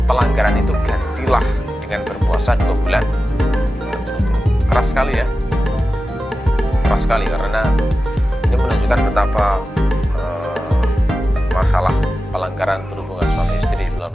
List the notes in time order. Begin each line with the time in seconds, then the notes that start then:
Already playing: A#1 D#3 G3 A#3 F4
0.09 A#4, shaker
0.21 G#1 D#3 G#3 C4 G4 G#4, cross-stick
0.36 shaker
0.47 D#3 G#3 C4 G4 F5, shaker
0.61 shaker
0.74 D#5
0.89 C5, cross-stick, shaker
1.01 A#4, shaker
1.15 shaker
1.27 G1 D#3 G#3 C4 G4 A#4, cross-stick, shaker
1.41 C5, cross-stick, shaker
1.54 shaker
1.68 A#4, shaker
1.94 C5, shaker
2.07 cross-stick, shaker
2.21 G#1 A#4, shaker
2.34 G#4, cross-stick
2.48 G1, shaker
2.60 G#1 D#3 G#3 C4 G4 F5, shaker
2.74 shaker
2.87 D#5, shaker
3.01 C5, cross-stick, shaker
3.13 A#4, shaker
3.28 shaker
3.39 G1 D#3 G#3 C4 G4 A#4, cross-stick, shaker
3.53 C5, cross-stick, shaker
3.66 shaker
3.81 A#4, shaker
3.93 cross-stick
4.06 C5, shaker
4.19 G#1, high tom, shaker
4.34 A#4, shaker
4.46 A#1 G#4, mid tom, shaker
4.60 floor tom, shaker
4.72 D#1 D#3 G3 A#3 G4 F5, kick, shaker
4.86 shaker
4.99 D#5
5.13 C5, kick, cross-stick, shaker
5.26 A#4, shaker
5.40 shaker
5.52 G1 D#3 G3 A#3 G4 A#4, kick, cross-stick, shaker
5.66 C5, cross-stick, shaker
5.79 kick, shaker
5.93 A#4, shaker
6.19 C5, shaker
6.32 cross-stick, shaker
6.46 F1 A#4, shaker
6.58 G4, cross-stick
6.73 F1, shaker
6.85 D#1 D#3 G3 A#3 C4 G4 F5, kick, shaker
6.99 shaker
7.11 D#5
7.26 C5, cross-stick, shaker
7.38 A#4, shaker
7.52 shaker
7.64 G1 D#3 G3 A#3 G4 A#4, kick, shaker
7.78 C5, cross-stick, shaker
7.91 kick, shaker
8.06 A#4, shaker
8.17 kick
8.31 C5, shaker
8.44 A#1, cross-stick, shaker
8.59 A#4, shaker
8.70 G#1 D#3 G#3 C4 G4 G#4, cross-stick
8.85 shaker
8.97 D#3 G#3 C4 G4 F5, kick, shaker
9.11 shaker
9.24 D#5
9.38 C5, kick, cross-stick, shaker
9.50 A#4, shaker
9.65 shaker
9.76 G1 D#3 G#3 C4 G4 A#4, kick, cross-stick, shaker
9.91 C5, cross-stick, shaker
10.03 kick, shaker
10.18 A#4, shaker
10.43 C5, shaker
10.56 cross-stick, shaker
10.71 A#1 A#4, shaker
10.83 G#4, cross-stick
10.98 G1, shaker
11.09 G#1 D#3 G#3 C4 G4 F5, kick, shaker
11.23 shaker
11.36 D#5, shaker
11.51 C5, cross-stick, shaker
11.62 A#4, kick, shaker
11.77 shaker
11.89 G1 D#3 G#3 C4 G4 A#4, kick, cross-stick, shaker
12.03 C5, cross-stick, shaker
13.21 D#1 D#3 G3 A#3 G4 F5 G5, kick, crash, shaker
13.36 mid tom, shaker
13.49 D#5
13.63 C5 F5, kick, cross-stick, shaker
13.75 A#4, shaker
13.90 shaker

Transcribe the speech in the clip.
pelanggaran itu gantilah dengan berpuasa dua bulan berturut-turut. Keras sekali ya. Keras sekali karena ini menunjukkan betapa uh, masalah pelanggaran berhubungan suami istri di bulan